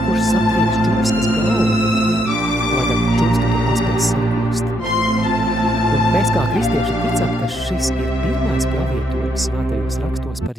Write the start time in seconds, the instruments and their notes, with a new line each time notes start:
Already playing: double bass section A1, cello section A2, viola section C4 F4, violin section A5
1.06 violin section F6
1.45 violin section E6
2.28 double bass section A#1, cello section A#2, viola section D4 G4, violin section D6
3.13 viola section D4 G4, violin section A#5
4.82 double bass section A1, cello section A2, viola section C4 F4, violin section C6
5.25 violin section A5
6.59 double bass section A#1, cello section A#2, viola section D4 G4, violin section F5
7.53 double bass section C2, cello section C3, viola section C4 G4, violin section E5
10.40 double bass section F2, viola section A3 A4